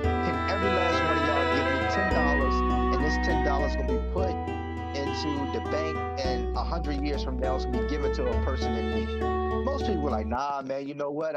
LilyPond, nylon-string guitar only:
\new Staff \with { instrumentName = "Nylon-string guitar" } { \time 7/8 \key e \minor \tempo 4 = 101 b8 g'8 b8 g'8 b8 g'8 b8 | b'8 b8 fis'8 b8 fis'8 dis'8 a'8 | b8 g'8 b8 g'8 b8 g'8 b8 | fis'8 b8 fis'8 a8 fis'8 a8 a'8 |
a8 fis'8 a8 fis'8 a8 fis'8 a8 | }